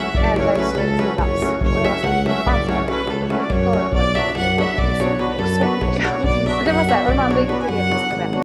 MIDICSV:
0, 0, Header, 1, 6, 480
1, 0, Start_track
1, 0, Key_signature, 3, "minor"
1, 0, Tempo, 419580
1, 1849, Time_signature, 11, 3, 24, 8
1, 9638, End_track
2, 0, Start_track
2, 0, Title_t, "Fiddle"
2, 0, Program_c, 0, 110
2, 0, Note_on_c, 0, 76, 106
2, 189, Note_on_c, 0, 74, 108
2, 206, Note_off_c, 0, 76, 0
2, 425, Note_off_c, 0, 74, 0
2, 432, Note_on_c, 0, 73, 97
2, 670, Note_on_c, 0, 71, 109
2, 687, Note_off_c, 0, 73, 0
2, 890, Note_on_c, 0, 69, 104
2, 907, Note_off_c, 0, 71, 0
2, 1131, Note_on_c, 0, 71, 99
2, 1148, Note_off_c, 0, 69, 0
2, 1349, Note_off_c, 0, 71, 0
2, 1356, Note_on_c, 0, 73, 101
2, 1813, Note_off_c, 0, 73, 0
2, 1860, Note_on_c, 0, 73, 119
2, 2111, Note_on_c, 0, 76, 112
2, 2128, Note_off_c, 0, 73, 0
2, 2321, Note_on_c, 0, 78, 108
2, 2338, Note_off_c, 0, 76, 0
2, 2590, Note_off_c, 0, 78, 0
2, 2596, Note_on_c, 0, 76, 101
2, 2834, Note_on_c, 0, 74, 113
2, 2851, Note_off_c, 0, 76, 0
2, 3068, Note_off_c, 0, 74, 0
2, 3075, Note_on_c, 0, 73, 85
2, 3281, Note_off_c, 0, 73, 0
2, 3298, Note_on_c, 0, 71, 102
2, 3549, Note_on_c, 0, 69, 102
2, 3566, Note_off_c, 0, 71, 0
2, 3702, Note_off_c, 0, 69, 0
2, 3709, Note_on_c, 0, 73, 69
2, 3805, Note_on_c, 0, 71, 96
2, 3822, Note_off_c, 0, 73, 0
2, 3905, Note_off_c, 0, 71, 0
2, 3911, Note_on_c, 0, 74, 78
2, 4011, Note_on_c, 0, 73, 100
2, 4028, Note_off_c, 0, 74, 0
2, 4496, Note_off_c, 0, 73, 0
2, 4503, Note_on_c, 0, 74, 122
2, 4746, Note_on_c, 0, 76, 119
2, 4763, Note_off_c, 0, 74, 0
2, 4977, Note_off_c, 0, 76, 0
2, 4996, Note_on_c, 0, 78, 116
2, 5231, Note_off_c, 0, 78, 0
2, 5261, Note_on_c, 0, 76, 100
2, 5469, Note_on_c, 0, 74, 114
2, 5487, Note_off_c, 0, 76, 0
2, 5727, Note_on_c, 0, 73, 100
2, 5744, Note_off_c, 0, 74, 0
2, 5956, Note_on_c, 0, 71, 93
2, 5974, Note_off_c, 0, 73, 0
2, 6172, Note_on_c, 0, 69, 108
2, 6189, Note_off_c, 0, 71, 0
2, 6441, Note_on_c, 0, 71, 100
2, 6458, Note_off_c, 0, 69, 0
2, 6664, Note_on_c, 0, 73, 95
2, 6681, Note_off_c, 0, 71, 0
2, 6829, Note_on_c, 0, 74, 85
2, 6847, Note_off_c, 0, 73, 0
2, 7002, Note_on_c, 0, 73, 110
2, 7019, Note_off_c, 0, 74, 0
2, 7137, Note_off_c, 0, 73, 0
2, 7144, Note_on_c, 0, 74, 107
2, 7380, Note_off_c, 0, 74, 0
2, 7393, Note_on_c, 0, 76, 104
2, 7619, Note_on_c, 0, 78, 122
2, 7637, Note_off_c, 0, 76, 0
2, 7880, Note_on_c, 0, 76, 96
2, 7897, Note_off_c, 0, 78, 0
2, 8102, Note_on_c, 0, 74, 96
2, 8119, Note_off_c, 0, 76, 0
2, 8349, Note_on_c, 0, 73, 84
2, 8366, Note_off_c, 0, 74, 0
2, 8572, Note_on_c, 0, 71, 83
2, 8590, Note_off_c, 0, 73, 0
2, 8699, Note_off_c, 0, 71, 0
2, 8706, Note_on_c, 0, 80, 80
2, 8790, Note_on_c, 0, 78, 118
2, 8807, Note_off_c, 0, 80, 0
2, 9537, Note_off_c, 0, 78, 0
2, 9638, End_track
3, 0, Start_track
3, 0, Title_t, "Violin"
3, 0, Program_c, 1, 40
3, 0, Note_on_c, 1, 76, 92
3, 199, Note_on_c, 1, 74, 99
3, 216, Note_off_c, 1, 76, 0
3, 435, Note_off_c, 1, 74, 0
3, 457, Note_on_c, 1, 73, 94
3, 677, Note_on_c, 1, 71, 90
3, 694, Note_off_c, 1, 73, 0
3, 897, Note_on_c, 1, 69, 101
3, 914, Note_off_c, 1, 71, 0
3, 1143, Note_on_c, 1, 71, 80
3, 1161, Note_off_c, 1, 69, 0
3, 1366, Note_off_c, 1, 71, 0
3, 1372, Note_on_c, 1, 73, 103
3, 1821, Note_off_c, 1, 73, 0
3, 1867, Note_on_c, 1, 73, 103
3, 2107, Note_on_c, 1, 76, 89
3, 2124, Note_off_c, 1, 73, 0
3, 2338, Note_on_c, 1, 78, 101
3, 2355, Note_off_c, 1, 76, 0
3, 2598, Note_off_c, 1, 78, 0
3, 2607, Note_on_c, 1, 76, 89
3, 2851, Note_on_c, 1, 74, 100
3, 2868, Note_off_c, 1, 76, 0
3, 3084, Note_off_c, 1, 74, 0
3, 3090, Note_on_c, 1, 73, 97
3, 3289, Note_off_c, 1, 73, 0
3, 3322, Note_on_c, 1, 71, 89
3, 3558, Note_on_c, 1, 69, 88
3, 3575, Note_off_c, 1, 71, 0
3, 3724, Note_off_c, 1, 69, 0
3, 3731, Note_on_c, 1, 73, 52
3, 3795, Note_on_c, 1, 71, 73
3, 3812, Note_off_c, 1, 73, 0
3, 3920, Note_off_c, 1, 71, 0
3, 3927, Note_on_c, 1, 74, 64
3, 4019, Note_on_c, 1, 73, 91
3, 4036, Note_off_c, 1, 74, 0
3, 4500, Note_off_c, 1, 73, 0
3, 4514, Note_on_c, 1, 74, 115
3, 4766, Note_on_c, 1, 76, 91
3, 4783, Note_off_c, 1, 74, 0
3, 4987, Note_off_c, 1, 76, 0
3, 4999, Note_on_c, 1, 78, 90
3, 5232, Note_off_c, 1, 78, 0
3, 5248, Note_on_c, 1, 76, 93
3, 5484, Note_on_c, 1, 74, 101
3, 5502, Note_off_c, 1, 76, 0
3, 5732, Note_on_c, 1, 73, 92
3, 5749, Note_off_c, 1, 74, 0
3, 5942, Note_on_c, 1, 71, 91
3, 5959, Note_off_c, 1, 73, 0
3, 6173, Note_on_c, 1, 69, 95
3, 6190, Note_off_c, 1, 71, 0
3, 6423, Note_on_c, 1, 71, 83
3, 6440, Note_off_c, 1, 69, 0
3, 6661, Note_on_c, 1, 73, 87
3, 6679, Note_off_c, 1, 71, 0
3, 6812, Note_on_c, 1, 74, 77
3, 6829, Note_off_c, 1, 73, 0
3, 6996, Note_on_c, 1, 73, 87
3, 7013, Note_off_c, 1, 74, 0
3, 7140, Note_off_c, 1, 73, 0
3, 7146, Note_on_c, 1, 74, 111
3, 7381, Note_off_c, 1, 74, 0
3, 7408, Note_on_c, 1, 76, 80
3, 7633, Note_on_c, 1, 78, 84
3, 7650, Note_off_c, 1, 76, 0
3, 7877, Note_on_c, 1, 76, 83
3, 7895, Note_off_c, 1, 78, 0
3, 8104, Note_on_c, 1, 74, 98
3, 8121, Note_off_c, 1, 76, 0
3, 8356, Note_on_c, 1, 73, 89
3, 8373, Note_off_c, 1, 74, 0
3, 8564, Note_on_c, 1, 71, 78
3, 8581, Note_off_c, 1, 73, 0
3, 8686, Note_off_c, 1, 71, 0
3, 8693, Note_on_c, 1, 80, 65
3, 8774, Note_on_c, 1, 78, 96
3, 8792, Note_off_c, 1, 80, 0
3, 9529, Note_off_c, 1, 78, 0
3, 9638, End_track
4, 0, Start_track
4, 0, Title_t, "Accordion"
4, 0, Program_c, 2, 21
4, 413, Note_on_c, 2, 54, 67
4, 421, Note_on_c, 2, 57, 60
4, 429, Note_on_c, 2, 61, 66
4, 437, Note_on_c, 2, 66, 75
4, 570, Note_off_c, 2, 54, 0
4, 574, Note_off_c, 2, 57, 0
4, 578, Note_off_c, 2, 61, 0
4, 582, Note_off_c, 2, 66, 0
4, 642, Note_on_c, 2, 54, 66
4, 644, Note_on_c, 2, 57, 67
4, 649, Note_on_c, 2, 61, 63
4, 659, Note_on_c, 2, 66, 82
4, 796, Note_off_c, 2, 54, 0
4, 797, Note_off_c, 2, 57, 0
4, 800, Note_off_c, 2, 61, 0
4, 805, Note_off_c, 2, 66, 0
4, 1119, Note_on_c, 2, 54, 67
4, 1127, Note_on_c, 2, 57, 61
4, 1131, Note_on_c, 2, 61, 55
4, 1143, Note_on_c, 2, 66, 74
4, 1280, Note_off_c, 2, 54, 0
4, 1284, Note_off_c, 2, 57, 0
4, 1286, Note_off_c, 2, 61, 0
4, 1292, Note_off_c, 2, 66, 0
4, 1611, Note_on_c, 2, 54, 78
4, 1619, Note_on_c, 2, 57, 57
4, 1623, Note_on_c, 2, 61, 60
4, 1633, Note_on_c, 2, 66, 73
4, 1771, Note_off_c, 2, 54, 0
4, 1775, Note_off_c, 2, 57, 0
4, 1777, Note_off_c, 2, 61, 0
4, 1782, Note_off_c, 2, 66, 0
4, 2081, Note_on_c, 2, 54, 74
4, 2092, Note_on_c, 2, 57, 69
4, 2095, Note_on_c, 2, 61, 61
4, 2105, Note_on_c, 2, 66, 70
4, 2250, Note_off_c, 2, 54, 0
4, 2256, Note_off_c, 2, 57, 0
4, 2257, Note_off_c, 2, 61, 0
4, 2262, Note_off_c, 2, 66, 0
4, 2576, Note_on_c, 2, 54, 72
4, 2586, Note_on_c, 2, 57, 59
4, 2594, Note_on_c, 2, 61, 66
4, 2606, Note_on_c, 2, 66, 79
4, 2742, Note_off_c, 2, 54, 0
4, 2747, Note_off_c, 2, 57, 0
4, 2751, Note_off_c, 2, 61, 0
4, 2757, Note_off_c, 2, 66, 0
4, 3056, Note_on_c, 2, 54, 69
4, 3061, Note_on_c, 2, 57, 66
4, 3068, Note_on_c, 2, 61, 61
4, 3074, Note_on_c, 2, 66, 74
4, 3215, Note_off_c, 2, 54, 0
4, 3217, Note_off_c, 2, 57, 0
4, 3221, Note_off_c, 2, 61, 0
4, 3224, Note_off_c, 2, 66, 0
4, 3289, Note_on_c, 2, 54, 73
4, 3293, Note_on_c, 2, 57, 61
4, 3299, Note_on_c, 2, 61, 59
4, 3306, Note_on_c, 2, 66, 78
4, 3443, Note_off_c, 2, 54, 0
4, 3445, Note_off_c, 2, 57, 0
4, 3448, Note_off_c, 2, 61, 0
4, 3451, Note_off_c, 2, 66, 0
4, 3770, Note_on_c, 2, 54, 74
4, 3775, Note_on_c, 2, 57, 72
4, 3781, Note_on_c, 2, 61, 56
4, 3792, Note_on_c, 2, 66, 81
4, 3928, Note_off_c, 2, 54, 0
4, 3931, Note_off_c, 2, 57, 0
4, 3934, Note_off_c, 2, 61, 0
4, 3939, Note_off_c, 2, 66, 0
4, 4264, Note_on_c, 2, 54, 74
4, 4268, Note_on_c, 2, 57, 60
4, 4274, Note_on_c, 2, 61, 57
4, 4281, Note_on_c, 2, 66, 71
4, 4419, Note_off_c, 2, 54, 0
4, 4421, Note_off_c, 2, 57, 0
4, 4424, Note_off_c, 2, 61, 0
4, 4428, Note_off_c, 2, 66, 0
4, 4752, Note_on_c, 2, 54, 78
4, 4760, Note_on_c, 2, 59, 70
4, 4763, Note_on_c, 2, 62, 63
4, 4771, Note_on_c, 2, 66, 82
4, 4907, Note_off_c, 2, 54, 0
4, 4911, Note_off_c, 2, 59, 0
4, 4912, Note_off_c, 2, 62, 0
4, 4916, Note_off_c, 2, 66, 0
4, 5231, Note_on_c, 2, 54, 68
4, 5235, Note_on_c, 2, 59, 65
4, 5241, Note_on_c, 2, 62, 62
4, 5246, Note_on_c, 2, 66, 72
4, 5390, Note_off_c, 2, 54, 0
4, 5392, Note_off_c, 2, 59, 0
4, 5395, Note_off_c, 2, 62, 0
4, 5398, Note_off_c, 2, 66, 0
4, 5701, Note_on_c, 2, 54, 70
4, 5707, Note_on_c, 2, 59, 63
4, 5713, Note_on_c, 2, 62, 59
4, 5717, Note_on_c, 2, 66, 77
4, 5858, Note_off_c, 2, 54, 0
4, 5861, Note_off_c, 2, 59, 0
4, 5864, Note_off_c, 2, 62, 0
4, 5866, Note_off_c, 2, 66, 0
4, 5926, Note_on_c, 2, 54, 75
4, 5936, Note_on_c, 2, 59, 67
4, 5944, Note_on_c, 2, 62, 62
4, 5944, Note_on_c, 2, 66, 78
4, 6082, Note_off_c, 2, 54, 0
4, 6087, Note_off_c, 2, 59, 0
4, 6091, Note_off_c, 2, 62, 0
4, 6091, Note_off_c, 2, 66, 0
4, 6402, Note_on_c, 2, 54, 62
4, 6409, Note_on_c, 2, 59, 62
4, 6420, Note_on_c, 2, 62, 72
4, 6421, Note_on_c, 2, 66, 85
4, 6564, Note_off_c, 2, 54, 0
4, 6568, Note_off_c, 2, 59, 0
4, 6573, Note_off_c, 2, 62, 0
4, 6573, Note_off_c, 2, 66, 0
4, 6899, Note_on_c, 2, 54, 66
4, 6901, Note_on_c, 2, 59, 67
4, 6911, Note_on_c, 2, 62, 64
4, 6914, Note_on_c, 2, 66, 79
4, 7056, Note_off_c, 2, 54, 0
4, 7057, Note_off_c, 2, 59, 0
4, 7062, Note_off_c, 2, 62, 0
4, 7064, Note_off_c, 2, 66, 0
4, 7380, Note_on_c, 2, 54, 72
4, 7391, Note_on_c, 2, 59, 65
4, 7401, Note_on_c, 2, 66, 86
4, 7402, Note_on_c, 2, 62, 60
4, 7539, Note_off_c, 2, 54, 0
4, 7545, Note_off_c, 2, 59, 0
4, 7550, Note_off_c, 2, 66, 0
4, 7551, Note_off_c, 2, 62, 0
4, 7863, Note_on_c, 2, 54, 72
4, 7875, Note_on_c, 2, 59, 60
4, 7879, Note_on_c, 2, 62, 65
4, 7880, Note_on_c, 2, 66, 78
4, 8024, Note_off_c, 2, 54, 0
4, 8030, Note_off_c, 2, 59, 0
4, 8032, Note_off_c, 2, 62, 0
4, 8033, Note_off_c, 2, 66, 0
4, 8333, Note_on_c, 2, 54, 74
4, 8343, Note_on_c, 2, 59, 55
4, 8345, Note_on_c, 2, 62, 62
4, 8349, Note_on_c, 2, 66, 77
4, 8492, Note_off_c, 2, 54, 0
4, 8497, Note_off_c, 2, 59, 0
4, 8498, Note_off_c, 2, 62, 0
4, 8500, Note_off_c, 2, 66, 0
4, 8553, Note_on_c, 2, 54, 75
4, 8561, Note_on_c, 2, 59, 60
4, 8567, Note_on_c, 2, 62, 60
4, 8574, Note_on_c, 2, 66, 77
4, 8713, Note_off_c, 2, 54, 0
4, 8717, Note_off_c, 2, 59, 0
4, 8720, Note_off_c, 2, 62, 0
4, 8723, Note_off_c, 2, 66, 0
4, 9029, Note_on_c, 2, 54, 64
4, 9036, Note_on_c, 2, 59, 65
4, 9045, Note_on_c, 2, 62, 58
4, 9053, Note_on_c, 2, 66, 76
4, 9195, Note_off_c, 2, 54, 0
4, 9198, Note_off_c, 2, 59, 0
4, 9203, Note_off_c, 2, 62, 0
4, 9206, Note_off_c, 2, 66, 0
4, 9518, Note_on_c, 2, 54, 73
4, 9526, Note_on_c, 2, 59, 81
4, 9527, Note_on_c, 2, 62, 78
4, 9539, Note_on_c, 2, 66, 89
4, 9638, Note_off_c, 2, 54, 0
4, 9638, Note_off_c, 2, 59, 0
4, 9638, Note_off_c, 2, 62, 0
4, 9638, Note_off_c, 2, 66, 0
4, 9638, End_track
5, 0, Start_track
5, 0, Title_t, "Tuba"
5, 0, Program_c, 3, 58
5, 175, Note_on_c, 3, 30, 103
5, 592, Note_off_c, 3, 30, 0
5, 873, Note_on_c, 3, 37, 111
5, 1166, Note_off_c, 3, 37, 0
5, 1356, Note_on_c, 3, 30, 87
5, 1651, Note_off_c, 3, 30, 0
5, 1835, Note_on_c, 3, 30, 108
5, 2133, Note_off_c, 3, 30, 0
5, 2322, Note_on_c, 3, 37, 103
5, 2620, Note_off_c, 3, 37, 0
5, 2809, Note_on_c, 3, 30, 84
5, 3229, Note_off_c, 3, 30, 0
5, 3514, Note_on_c, 3, 37, 94
5, 3808, Note_off_c, 3, 37, 0
5, 4000, Note_on_c, 3, 42, 103
5, 4295, Note_off_c, 3, 42, 0
5, 4485, Note_on_c, 3, 35, 100
5, 4780, Note_off_c, 3, 35, 0
5, 4984, Note_on_c, 3, 42, 101
5, 5275, Note_off_c, 3, 42, 0
5, 5463, Note_on_c, 3, 35, 92
5, 5878, Note_off_c, 3, 35, 0
5, 6156, Note_on_c, 3, 42, 104
5, 6449, Note_off_c, 3, 42, 0
5, 6634, Note_on_c, 3, 35, 94
5, 6929, Note_off_c, 3, 35, 0
5, 7130, Note_on_c, 3, 35, 99
5, 7423, Note_off_c, 3, 35, 0
5, 7622, Note_on_c, 3, 42, 99
5, 7913, Note_off_c, 3, 42, 0
5, 8108, Note_on_c, 3, 35, 88
5, 8520, Note_off_c, 3, 35, 0
5, 8803, Note_on_c, 3, 42, 99
5, 9091, Note_off_c, 3, 42, 0
5, 9278, Note_on_c, 3, 32, 93
5, 9569, Note_off_c, 3, 32, 0
5, 9638, End_track
6, 0, Start_track
6, 0, Title_t, "Davul"
6, 166, Note_on_c, 9, 43, 108
6, 280, Note_off_c, 9, 43, 0
6, 414, Note_on_c, 9, 37, 89
6, 529, Note_off_c, 9, 37, 0
6, 634, Note_on_c, 9, 37, 83
6, 749, Note_off_c, 9, 37, 0
6, 857, Note_on_c, 9, 37, 74
6, 971, Note_off_c, 9, 37, 0
6, 1132, Note_on_c, 9, 37, 84
6, 1247, Note_off_c, 9, 37, 0
6, 1354, Note_on_c, 9, 37, 78
6, 1354, Note_on_c, 9, 43, 81
6, 1468, Note_off_c, 9, 37, 0
6, 1468, Note_off_c, 9, 43, 0
6, 1502, Note_on_c, 9, 37, 28
6, 1616, Note_off_c, 9, 37, 0
6, 1628, Note_on_c, 9, 37, 79
6, 1742, Note_off_c, 9, 37, 0
6, 1841, Note_on_c, 9, 43, 96
6, 1955, Note_off_c, 9, 43, 0
6, 2112, Note_on_c, 9, 37, 83
6, 2226, Note_off_c, 9, 37, 0
6, 2232, Note_on_c, 9, 37, 32
6, 2332, Note_off_c, 9, 37, 0
6, 2332, Note_on_c, 9, 37, 80
6, 2446, Note_off_c, 9, 37, 0
6, 2584, Note_on_c, 9, 37, 86
6, 2699, Note_off_c, 9, 37, 0
6, 2821, Note_on_c, 9, 43, 102
6, 2935, Note_off_c, 9, 43, 0
6, 3073, Note_on_c, 9, 37, 83
6, 3187, Note_off_c, 9, 37, 0
6, 3294, Note_on_c, 9, 37, 81
6, 3409, Note_off_c, 9, 37, 0
6, 3517, Note_on_c, 9, 37, 77
6, 3631, Note_off_c, 9, 37, 0
6, 3778, Note_on_c, 9, 37, 78
6, 3893, Note_off_c, 9, 37, 0
6, 4003, Note_on_c, 9, 37, 66
6, 4003, Note_on_c, 9, 43, 70
6, 4117, Note_off_c, 9, 37, 0
6, 4117, Note_off_c, 9, 43, 0
6, 4143, Note_on_c, 9, 37, 28
6, 4257, Note_off_c, 9, 37, 0
6, 4271, Note_on_c, 9, 37, 77
6, 4385, Note_off_c, 9, 37, 0
6, 4488, Note_on_c, 9, 43, 89
6, 4602, Note_off_c, 9, 43, 0
6, 4749, Note_on_c, 9, 37, 79
6, 4864, Note_off_c, 9, 37, 0
6, 4876, Note_on_c, 9, 37, 27
6, 4977, Note_off_c, 9, 37, 0
6, 4977, Note_on_c, 9, 37, 72
6, 5092, Note_off_c, 9, 37, 0
6, 5243, Note_on_c, 9, 37, 84
6, 5358, Note_off_c, 9, 37, 0
6, 5469, Note_on_c, 9, 43, 84
6, 5584, Note_off_c, 9, 43, 0
6, 5720, Note_on_c, 9, 37, 79
6, 5834, Note_off_c, 9, 37, 0
6, 5942, Note_on_c, 9, 37, 67
6, 6056, Note_off_c, 9, 37, 0
6, 6165, Note_on_c, 9, 37, 65
6, 6279, Note_off_c, 9, 37, 0
6, 6421, Note_on_c, 9, 37, 75
6, 6535, Note_off_c, 9, 37, 0
6, 6650, Note_on_c, 9, 37, 73
6, 6650, Note_on_c, 9, 43, 62
6, 6764, Note_off_c, 9, 37, 0
6, 6764, Note_off_c, 9, 43, 0
6, 6784, Note_on_c, 9, 37, 23
6, 6899, Note_off_c, 9, 37, 0
6, 6916, Note_on_c, 9, 37, 71
6, 7030, Note_off_c, 9, 37, 0
6, 7137, Note_on_c, 9, 43, 82
6, 7251, Note_off_c, 9, 43, 0
6, 7392, Note_on_c, 9, 37, 69
6, 7506, Note_off_c, 9, 37, 0
6, 7620, Note_on_c, 9, 37, 77
6, 7734, Note_off_c, 9, 37, 0
6, 7759, Note_on_c, 9, 37, 21
6, 7874, Note_off_c, 9, 37, 0
6, 7879, Note_on_c, 9, 37, 74
6, 7989, Note_off_c, 9, 37, 0
6, 7989, Note_on_c, 9, 37, 26
6, 8104, Note_off_c, 9, 37, 0
6, 8105, Note_on_c, 9, 43, 85
6, 8219, Note_off_c, 9, 43, 0
6, 8359, Note_on_c, 9, 37, 72
6, 8466, Note_off_c, 9, 37, 0
6, 8466, Note_on_c, 9, 37, 27
6, 8570, Note_off_c, 9, 37, 0
6, 8570, Note_on_c, 9, 37, 66
6, 8685, Note_off_c, 9, 37, 0
6, 8794, Note_on_c, 9, 37, 66
6, 8908, Note_off_c, 9, 37, 0
6, 8919, Note_on_c, 9, 37, 27
6, 9034, Note_off_c, 9, 37, 0
6, 9055, Note_on_c, 9, 37, 78
6, 9166, Note_off_c, 9, 37, 0
6, 9166, Note_on_c, 9, 37, 28
6, 9275, Note_off_c, 9, 37, 0
6, 9275, Note_on_c, 9, 37, 65
6, 9390, Note_off_c, 9, 37, 0
6, 9408, Note_on_c, 9, 37, 26
6, 9523, Note_off_c, 9, 37, 0
6, 9530, Note_on_c, 9, 37, 64
6, 9638, Note_off_c, 9, 37, 0
6, 9638, End_track
0, 0, End_of_file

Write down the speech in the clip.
eller så är det frilans. Och jag var så här, det fanns bara ett alternativ. Kör var inte min grej. Jag var ju solosånger. Ja, det var så här, och de andra inkluderade instrument.